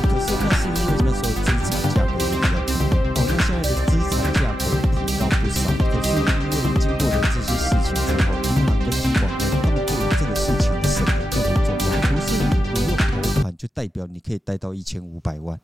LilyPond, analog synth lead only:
\new Staff \with { instrumentName = "Analog synth lead" } { \time 4/4 \key c \minor \tempo 4 = 125 g'4 r2. | c''2 c''4. d''8~ | d''4 r2. | ees''2 ees''4. f''8~ |
f''4 r2. | d''2 d''4. d''8~ | d''4 r2. | }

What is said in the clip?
可是那是因为那时候资产价格也比较低呀。哦，那现在的资产价格提高不少。可是因为经过了这些事情之后，银行跟金管会他们对于这个事情的审核更为重要。不是你不用投款就代表你可以贷到一千五百万。